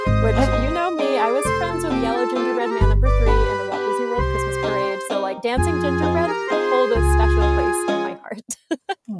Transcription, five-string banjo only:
\new Staff \with { instrumentName = "Five-string banjo" } { \time 3/4 \key c \minor \tempo 4 = 131 r4 <c' ees' aes' c''>8 r8 <c' ees' aes' c''>8 r8 | r4 <c' f' g' a'>8 r8 <c' f' g' a'>8 r8 | r4 <b d' g' b'>8 r8 <b d' g' b'>8 r8 | r4 <c' ees' g' bes'>8 r8 <c' ees' g' bes'>8 r8 |
\key f \minor r4 <c' ees' f' aes'>8 r8 <c' ees' f' aes'>8 r8 | r4 <aes des' f' aes'>8 r8 <aes des' f' aes'>8 r8 | }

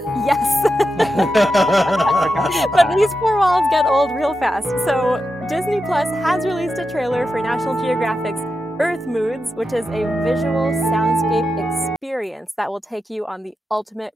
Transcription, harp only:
\new Staff \with { instrumentName = "Harp" } { \time 3/4 \key a \lydian \tempo 4 = 76 <cis, gis' b'>8 cis'8 gis'8 cis''8 b'8 gis'8 | cis,8 cis'8 fis'8 cis''8 a'8 fis'8 | b,,8 cis'8 fis'8 dis'8 a'8 fis'8 | a,,8 b8 fis'8 cis'8 a'8 fis'8 |
a,,16 e,16 a16 cis'16 gis'16 cis''16 a'16 cis''16 a'16 cis''16 gis'16 cis'16 | }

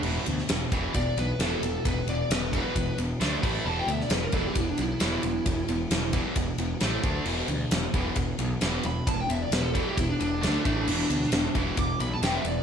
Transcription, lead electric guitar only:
\new Staff \with { instrumentName = "Lead electric guitar" } { \time 4/4 \key a \dorian \tempo 4 = 133 r2 d''8 b'8 a'4 | b'8 d''8 b'8 b'4 r4 b''8 | a''16 g''16 e''16 d''16 b'16 ais'16 a'16 g'16 e'16 d'16 e'4.~ | e'4. r2 r8 |
r2. r8 b''8 | a''16 g''16 e''16 d''16 b'16 a'16 a'16 g'16 e'16 d'16 d'4.~ | d'4. r8 d'''8 b''16 a''16 g''16 e''16 d''8 | }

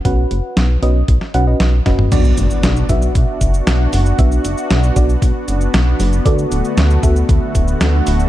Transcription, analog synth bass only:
\new Staff \with { instrumentName = "Analog synth bass" } { \clef bass \time 4/4 \key b \mixolydian \tempo 4 = 116 b,,8 fis,,8 b,,8 b,,8 b,,8 b,,8 b,,8 fis,,8 | \key b \dorian b,,8 fis,,8 b,,8 b,,8 b,,8 fis,,8 b,,8 fis,,8 | b,,8 fis,,8 b,,8 b,,8 b,,8 fis,,8 b,,8 fis,,8 | d,8 d,,8 d,8 d,8 d,8 d,,8 d,8 d,,8 | }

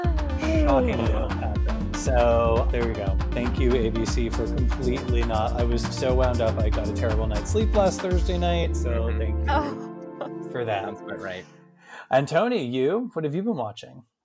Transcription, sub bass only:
\new Staff \with { instrumentName = "Sub bass" } { \clef bass \time 4/4 \key d \minor \tempo 4 = 119 d,8. d,8. d,16 r16 d,16 r8 d,16 r16 d,,8. | c,8. c,8. c,16 r16 c,16 r8 c,16 r16 g,,8. | bes,,8. bes,,8. bes,,16 r16 bes,,16 r8 bes,,16 r16 bes,8. | f,8. f,8. f,8 f,,8. f,16 r16 f,16 r8 |
d,2. r4 | r1 | }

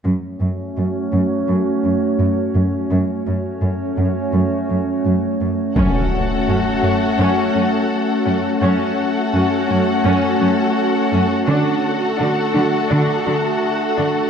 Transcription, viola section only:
\new Staff \with { instrumentName = "Viola section" } { \time 4/4 \key fis \minor \tempo 4 = 84 << { r1 | r1 | fis'1 | fis'1 |
fis'1 | } \\ { r1 | r1 | cis'8 r8 cis'8 cis'8 cis'8 cis'8 r8 cis'8 | cis'8 r8 cis'8 cis'8 cis'8 cis'8 r8 cis'8 |
d'8 r8 d'8 d'8 d'8 d'8 r8 d'8 | } >> }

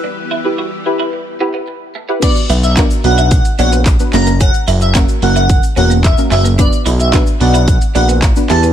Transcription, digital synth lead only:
\new Staff \with { instrumentName = "Digital synth lead" } { \time 4/4 \key b \minor \tempo 4 = 110 r1 | d''16 r8 e''16 r8 fis''8. r16 fis''16 r8. ais''16 r16 | fis''16 r8 e''16 r8 fis''8. r16 fis''16 r16 e''16 r16 e''16 r16 | d''16 r8 e''16 r8 fis''8. r16 fis''16 r8. a''16 r16 | }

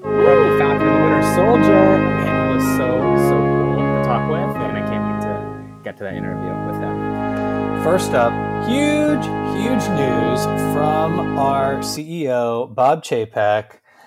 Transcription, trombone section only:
\new Staff \with { instrumentName = "Trombone section" } { \clef bass \time 4/4 \key aes \major \tempo 4 = 81 <c aes>4 <c aes>4 <c aes>4 <c aes>4 | <des aes>4 <des aes>4 <c aes>4. r8 | ees1 | ees1 | }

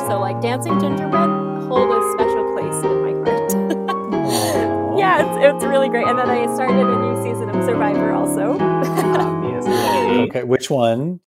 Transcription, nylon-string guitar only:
\new Staff \with { instrumentName = "Nylon-string guitar" } { \time 4/4 \key f \dorian \tempo 4 = 140 << { <aes des' f'>4. <g des' f'>4 <g des' f'>4. | <c' g' bes'>4 <c' g' bes'>4. <c' g' bes'>4 <des' f' bes'>8~ | <des' f' bes'>4. <bes fes' aes'>4 <bes e' aes'>4. | <bes ees' aes'>4 <bes ees' aes'>4. <bes ees' aes'>4 <g c' fes'>8~ |
<g c' fes'>4. <ges c' e'>4 <fis c' e'>4. | <gis dis' fis'>8 r8 <gis dis' fis'>4. <gis dis' fis'>4 <b f' bes'>8 | } \\ { bes,2 ees2 | aes2 ees2 | g2 c2 | f2 c2 |
a,2 d2 | e2 b,2 | } >> }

